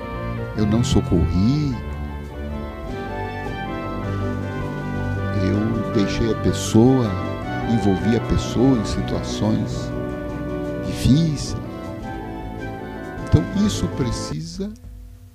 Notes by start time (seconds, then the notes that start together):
0.00 A#1 A#2 C4 F4 A#4 D5
0.19 A#3 D4 C5
0.37 C4 F4 A#4
0.56 F1 F2 G3 C4 F4 C5
0.75 A3 F4 G4 A4
0.95 G3 C4 F4
1.14 F1 F2 A3 F4 G4 A4
1.33 G3 C4 F4
1.52 A3 F4 G4
1.71 D2 F#3 D4 A4 C5
1.92 A3 C4 F#4
2.11 F#3 D4 A4
2.30 D2 A3 C4 D4 F#4 B4 D5
2.50 F#3 D4 E4 A4 C5 E5
2.69 A3 C4 F#4
2.88 G1 G2 G3 D4 G4 D5 G5, concert bass drum, snare, crash
3.07 B3 D4 G4 A4 F#5 A5
3.26 G3 D4 G4
3.46 B3 D4 G4 D5 G5, concert bass drum, snare
3.64 G3 D4 E4 G4 C5 E5
3.84 B3 D4 G4
4.02 G3 D4 G4 B4 D5, concert bass drum, snare
4.22 B3 D4 G4
4.41 G3 C4 D4 G4 A4 C5
4.59 B3 D4 G4 B4, concert bass drum, snare
4.79 G3 B3 D4 G4 B4
4.97 B3 D4 G4
5.16 G3 D4 G4 B4 D5, concert bass drum, snare
5.35 B3 D4 G4, snare
5.54 G3 D4 E4 G4 C5 E5, snare
5.72 B3 D4 G4 B4 D5, concert bass drum, snare
5.91 G3 D4 G4 A4, snare
6.10 B3 D4 G4 B4, snare
6.29 G3 D4 G4, concert bass drum, snare
6.48 B3 D4 G4 B4, snare
6.66 G3 D4 G4 A4, snare
6.85 B3 D4 G4 B4 D5, concert bass drum, snare
7.04 G3 D4 E4 G4 C5 E5
7.24 B3 D4 G4, snare
7.42 B1 B2 F#3 D4 F#4 D5 F#5, concert bass drum, snare
7.62 B3 D4 F#4 G4 E5 G5
7.80 F#3 D4 F#4
7.98 B3 D4 F#4 D5 F#5, concert bass drum, snare
8.18 F#3 D4 E4 F#4 C5 E5
8.38 B3 D4 F#4
8.55 F#3 D4 F#4 B4 D5, concert bass drum, snare
8.76 B3 D4 F#4
8.94 F#3 D4 F#4 D5 F#5
9.13 B3 D4 E4 F#4 C5 E5, concert bass drum, snare
9.31 F#3 D4 F#4 B4 D5
9.52 B3 D4 F#4
9.70 F#3 D4 F#4 B4 D5, concert bass drum, snare
9.90 B3 D4 F#4, snare
10.09 F#3 D4 F#4, snare
10.28 D3 B3 D4 F#4, concert bass drum, snare
10.48 E3 F#3 D4 F#4, snare
10.67 B3 D4 F#4, snare
10.86 D3 F#3 D4 F#4, concert bass drum, snare
11.05 B2 B3 D4 F#4, snare
11.24 F#3 D4 F#4, snare
11.43 A2 B3 D4 F#4 B4 D5, concert bass drum, snare
11.63 F#3 D4 E4 F#4 C5 E5
11.82 G2 B3 D4 F#4, snare
12.01 A1 A2 A3 C4 E4 G4 A4 E5 G5, concert bass drum, snare, crash
12.21 A3 C4 E4 A4 F#5 A5
12.40 A3 C4 A4
12.59 A3 C4 E4 G4 C5 E5 G5, concert bass drum, snare
12.78 A3 C4 F#4 A4 D5 F#5
12.97 A3 C4 E4
13.16 A3 C4 E4 A4 C5 E5, concert bass drum, snare
13.35 A3 C4 E4
13.55 A3 C4 D4 A4 B4 D5
13.73 A3 C4 E4 A4 C5, concert bass drum, snare
13.93 A3 C4 A4 C5
14.12 A3 C4 E4